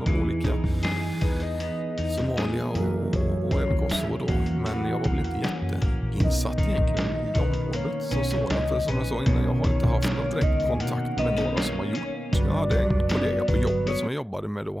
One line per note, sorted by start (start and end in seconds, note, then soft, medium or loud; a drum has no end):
0.00 0.14 A#3 medium
0.00 0.14 D#4 soft
0.06 0.52 E2 medium
0.06 0.42 E3 medium
0.06 3.17 E3 medium
0.06 0.42 B3 medium
0.06 0.43 D#4 medium
0.06 0.43 G#4 medium
0.06 kick loud
0.06 closed hi-hat medium
0.43 1.16 E3 medium
0.43 1.16 B3 medium
0.43 1.20 D#4 medium
0.43 1.16 D#4 medium
0.43 1.17 G#4 medium
0.43 kick medium
0.43 closed hi-hat medium
0.64 1.10 F#2 medium
0.64 kick medium
0.83 2.36 G#4 medium
0.83 snare loud
0.83 closed hi-hat medium
1.21 1.68 E2 medium
1.21 2.64 E3 medium
1.21 2.65 B3 medium
1.21 1.97 D#4 medium
1.21 2.65 D#4 medium
1.21 2.66 G#4 medium
1.21 1.44 B4 medium
1.21 kick medium
1.21 closed hi-hat medium
1.40 1.61 D#5 medium
1.40 closed hi-hat soft
1.60 2.83 B3 medium
1.60 2.39 D#5 medium
1.60 closed hi-hat medium
1.98 2.60 E2 medium
1.98 2.83 D#4 medium
1.98 closed hi-hat medium
2.18 snare soft
2.18 closed hi-hat soft
2.37 2.83 G#4 medium
2.37 2.76 G#4 medium
2.37 snare loud
2.37 closed hi-hat medium
2.74 3.06 F#2 medium
2.74 3.12 F#2 medium
2.74 3.46 E3 medium
2.74 3.47 A#3 medium
2.74 3.47 C#4 medium
2.74 2.82 E4 medium
2.74 3.17 A#4 medium
2.74 closed hi-hat medium
2.83 3.51 F#4 medium
3.13 3.60 F#2 medium
3.13 6.20 F#2 medium
3.13 3.91 C#5 medium
3.13 kick loud
3.13 closed hi-hat medium
3.50 4.23 A#3 medium
3.50 4.28 A#3 medium
3.50 4.23 C#4 medium
3.50 4.22 E4 medium
3.50 4.24 G#4 medium
3.50 kick medium
3.50 closed hi-hat medium
3.71 4.17 D#2 medium
3.71 kick medium
3.90 5.43 C#4 medium
3.90 4.06 E5 medium
3.90 snare loud
3.90 closed hi-hat medium
4.27 4.90 E2 medium
4.27 5.71 E3 medium
4.27 5.71 A#3 medium
4.27 5.04 A#3 medium
4.27 5.71 C#4 medium
4.27 5.72 F#4 medium
4.27 5.79 F#5 loud
4.27 kick medium
4.27 closed hi-hat medium
4.46 closed hi-hat soft
4.66 6.28 E3 medium
4.66 closed hi-hat medium
5.04 5.36 E2 medium
5.04 5.81 A#3 medium
5.04 kick medium
5.04 closed hi-hat medium
5.24 closed hi-hat soft
5.43 6.61 C#4 medium
5.43 snare loud
5.43 closed hi-hat medium
5.62 5.78 F#2 medium
5.81 5.97 A1 medium
5.81 7.73 A#3 medium
5.81 kick medium
5.81 closed hi-hat medium
6.01 6.17 A#1 medium
6.18 6.66 B1 loud
6.18 7.63 B3 medium
6.18 7.63 C#4 medium
6.18 7.63 D#4 medium
6.18 7.62 A#4 medium
6.18 kick loud
6.18 closed hi-hat medium
6.24 7.40 D#5 loud
6.58 7.33 D#3 medium
6.58 kick medium
6.58 closed hi-hat medium
6.78 7.24 A#1 medium
6.78 kick loud
6.97 snare loud
6.97 closed hi-hat medium
7.34 7.81 B1 medium
7.34 9.65 D#3 medium
7.34 kick loud
7.34 closed hi-hat medium
7.39 7.77 B4 medium
7.54 closed hi-hat soft
7.73 8.50 A#3 medium
7.73 8.53 C#5 medium
7.73 closed hi-hat medium
8.10 8.42 B1 loud
8.10 9.18 B3 medium
8.10 9.19 C#4 medium
8.10 8.87 C#4 medium
8.10 9.19 D#4 medium
8.10 9.20 C#5 medium
8.10 closed hi-hat medium
8.31 snare soft
8.31 closed hi-hat soft
8.50 8.81 C#2 medium
8.50 8.89 D#5 loud
8.50 snare loud
8.50 closed hi-hat medium
8.88 9.19 A#1 medium
8.88 11.18 C#4 medium
8.88 9.30 B4 loud
8.88 closed hi-hat medium
9.25 9.72 B1 loud
9.25 12.33 B2 medium
9.25 10.70 B3 medium
9.25 10.69 C#4 medium
9.25 10.69 D#4 medium
9.25 10.69 A#4 medium
9.25 10.45 C#5 loud
9.25 kick loud
9.25 closed hi-hat medium
9.64 10.41 D#3 medium
9.64 kick loud
9.64 closed hi-hat medium
9.84 10.30 B1 medium
9.84 kick medium
10.03 10.79 A#3 medium
10.03 snare loud
10.03 closed hi-hat loud
10.41 10.80 C#2 medium
10.41 12.41 D#3 medium
10.41 10.73 D#5 loud
10.41 kick loud
10.41 closed hi-hat medium
10.60 closed hi-hat soft
10.74 10.82 G#5 medium
10.79 11.10 B2 loud
10.79 11.55 A#3 medium
10.79 11.21 F#5 loud
10.79 closed hi-hat medium
11.17 11.79 B1 medium
11.17 11.37 B3 medium
11.17 12.26 B3 medium
11.17 12.25 C#4 medium
11.17 12.26 D#4 medium
11.17 12.25 A#4 medium
11.17 11.59 D#5 loud
11.17 closed hi-hat medium
11.37 11.93 C#4 medium
11.37 snare soft
11.37 closed hi-hat soft
11.56 12.41 A#3 medium
11.56 12.14 C#5 loud
11.56 snare loud
11.56 closed hi-hat medium
11.94 12.41 C#4 medium
11.94 closed hi-hat medium
12.32 12.79 G1 medium
12.32 13.75 G3 medium
12.32 13.76 D4 medium
12.32 13.76 F#4 medium
12.32 13.77 B4 medium
12.32 13.50 D5 loud
12.32 kick loud
12.32 closed hi-hat medium
12.71 13.47 F#3 medium
12.71 kick loud
12.71 closed hi-hat medium
12.90 13.37 F#1 medium
12.90 kick medium
13.09 13.86 B3 medium
13.09 snare loud
13.09 closed hi-hat medium
13.48 13.94 G1 medium
13.48 14.08 F#3 medium
13.48 13.87 B4 loud
13.48 kick loud
13.48 closed hi-hat medium
13.67 closed hi-hat soft
13.87 14.08 B3 medium
13.87 14.08 C#5 loud
13.87 closed hi-hat medium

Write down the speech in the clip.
de olika Somalia och, och, och, även Kosovo då. Men jag var väl inte jätteinsatt egentligen i området som sådan. För som jag sa innan, jag har inte haft någon direkt kontakt med några som har gjort. Jag hade en kollega på jobbet som jag jobbade med då.